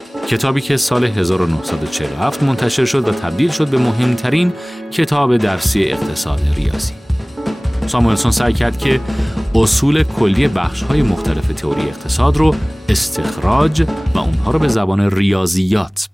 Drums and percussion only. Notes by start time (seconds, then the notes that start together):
0.05 open hi-hat, shaker
0.16 snare
0.23 snare, open hi-hat, shaker
0.41 open hi-hat, shaker
0.59 open hi-hat, shaker
0.77 open hi-hat, shaker
0.88 kick
0.95 snare, open hi-hat, shaker
1.05 kick
1.14 open hi-hat, shaker
1.32 kick, open hi-hat, shaker
1.41 snare
1.50 open hi-hat, shaker
1.68 snare, open hi-hat, shaker
1.77 closed hi-hat
1.86 kick, snare, open hi-hat, shaker
1.95 snare, shaker
2.04 snare, open hi-hat, shaker
2.22 kick, open hi-hat, shaker
2.31 snare, open hi-hat
2.40 snare, shaker
2.49 kick, open hi-hat
2.58 snare, open hi-hat, shaker
2.68 closed hi-hat
2.76 snare, open hi-hat, shaker
2.94 open hi-hat, shaker
3.05 snare
3.12 snare, open hi-hat, shaker
3.30 open hi-hat, shaker
3.49 snare, open hi-hat, shaker
3.66 open hi-hat, shaker
3.76 snare, open hi-hat
3.84 snare, open hi-hat, shaker
3.95 open hi-hat
4.02 snare, open hi-hat, shaker
5.39 snare
5.47 snare
5.57 snare
5.65 kick, open hi-hat, shaker
5.75 snare
5.83 open hi-hat, shaker
5.92 snare
6.01 snare, open hi-hat, shaker
6.19 open hi-hat, shaker
6.38 open hi-hat, shaker
6.56 open hi-hat, shaker
6.65 kick
6.74 snare, open hi-hat, shaker
6.83 kick
6.92 open hi-hat, shaker
7.10 kick, open hi-hat, shaker
7.19 snare
7.28 open hi-hat, shaker
7.46 snare, open hi-hat, shaker
7.56 closed hi-hat
7.64 kick, snare, open hi-hat, shaker
7.74 snare, shaker
7.82 snare, open hi-hat, shaker
8.00 kick, open hi-hat, shaker
8.09 snare, open hi-hat
8.18 snare, shaker
8.28 kick, open hi-hat
8.36 snare, open hi-hat, shaker
8.46 closed hi-hat
8.54 kick, open hi-hat, shaker
8.64 snare
8.73 open hi-hat, shaker
8.82 snare
8.90 snare, open hi-hat, shaker
9.08 snare, open hi-hat, shaker
9.18 snare, open hi-hat
9.26 kick, open hi-hat, shaker
9.37 snare, open hi-hat
9.45 closed hi-hat, shaker
9.54 kick, open hi-hat
9.63 snare, open hi-hat, shaker
9.72 kick
9.81 open hi-hat, shaker
9.99 kick, open hi-hat, shaker
10.09 snare
10.17 snare, open hi-hat, shaker
10.27 closed hi-hat
10.35 kick, snare, open hi-hat, shaker
10.44 snare, open hi-hat
10.53 closed hi-hat, shaker
10.63 kick, open hi-hat
10.72 open hi-hat, shaker
10.81 snare
10.90 snare, open hi-hat, shaker
10.99 snare, open hi-hat
11.03 snare, open hi-hat
11.08 snare, open hi-hat, shaker
11.17 snare
11.25 snare, open hi-hat, shaker
11.35 closed hi-hat
11.44 kick, open hi-hat, shaker
11.54 snare
11.62 open hi-hat, shaker
11.71 snare
11.79 snare, open hi-hat, shaker
11.98 open hi-hat, shaker
12.16 open hi-hat, shaker
12.34 open hi-hat, shaker
12.44 kick
12.52 snare, open hi-hat, shaker
12.62 kick
12.70 open hi-hat, shaker
12.88 kick, open hi-hat, shaker
12.98 snare
13.06 open hi-hat, shaker
13.24 snare, open hi-hat, shaker
13.35 closed hi-hat
13.42 kick, snare, open hi-hat, shaker
13.52 snare, shaker
13.61 snare, open hi-hat, shaker
13.78 kick, open hi-hat, shaker
13.88 snare, open hi-hat
13.97 snare, shaker
14.06 kick, open hi-hat
14.15 snare, open hi-hat, shaker
14.24 closed hi-hat
14.33 kick, open hi-hat, shaker
14.43 snare
14.51 open hi-hat, shaker
14.60 snare
14.69 snare, open hi-hat, shaker